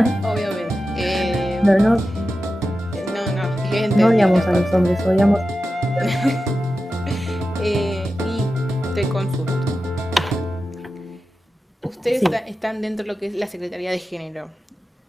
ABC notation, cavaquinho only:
X:1
M:4/4
L:1/16
Q:1/4=94
K:F
V:1 name="Cavaquinho"
[FBdg] [Bdg] z [Bdg] [FBdg] [Bdg] [FBdg] [Bdg] [EBce]2 z [Bce]2 [Bce] [EBce] [Bce] | [EAcf] [Acf] z [Acf] [EAcf] [Acf] [EAcf] [Acf] [Acf]2 z [Acf]2 [Acf] [EAcf] [Acf] | [EAcf] [Acf] z [Acf] [EAcf] [Acf] [EAcf] [Acf] [Acf]2 z [Acf]2 [Acf] [EAcf] [Acf] | [EAcf] [Acf] z [Acf] [EAcf] [Acf] [EAcf] [Acf] [Acf]2 z [Acf]2 [Acf] [EAcf] [Acf] |
[EAcf]2 z12 z2 |]